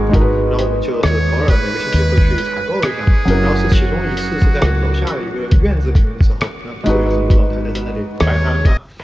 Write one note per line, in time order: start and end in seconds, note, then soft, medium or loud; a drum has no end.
0.00 0.11 G#1 medium
0.00 0.09 G#3 medium
0.00 0.15 B3 loud
0.00 0.11 D#4 medium
0.00 0.13 F#4 medium
0.00 0.15 G#4 medium
0.09 1.36 G#3 medium
0.09 1.36 D#4 medium
0.09 1.37 F#4 medium
0.14 0.80 G#1 medium
0.14 0.22 A#4 medium
0.14 kick loud
0.14 closed hi-hat medium
0.21 1.42 B4 medium
0.59 closed hi-hat medium
1.03 1.45 D#2 medium
1.03 1.46 C#5 loud
1.03 cross-stick loud
1.03 closed hi-hat medium
1.48 2.79 B4 loud
1.48 kick medium
1.48 closed hi-hat medium
1.93 2.35 D#2 loud
1.93 closed hi-hat medium
2.18 kick medium
2.38 closed hi-hat medium
2.82 3.75 G#4 medium
2.82 cross-stick medium
2.82 closed hi-hat medium
3.07 kick medium
3.25 4.39 F#1 medium
3.25 4.71 F#3 medium
3.25 4.71 C#4 medium
3.25 4.72 E4 medium
3.25 closed hi-hat medium
3.30 4.73 A#4 medium
3.72 5.52 F#4 medium
3.72 kick loud
3.72 closed hi-hat medium
4.17 closed hi-hat medium
4.42 kick medium
4.62 5.03 C#2 medium
4.62 cross-stick loud
4.62 closed hi-hat medium
5.07 closed hi-hat medium
5.51 5.93 C#2 medium
5.51 kick medium
5.51 closed hi-hat medium
5.95 kick medium
5.95 closed hi-hat medium
6.20 kick medium
6.41 cross-stick medium
6.41 closed hi-hat medium
6.84 7.97 G#1 medium
6.84 8.29 G#3 medium
6.84 8.30 D#4 medium
6.84 8.31 F#4 medium
6.84 closed hi-hat medium
6.89 8.32 B4 medium
7.30 kick loud
7.30 closed hi-hat medium
7.75 closed hi-hat medium
8.20 8.62 D#2 loud
8.20 8.68 C#5 medium
8.20 cross-stick loud
8.20 closed hi-hat medium
8.65 8.77 D#5 medium
8.65 kick medium
8.65 closed hi-hat medium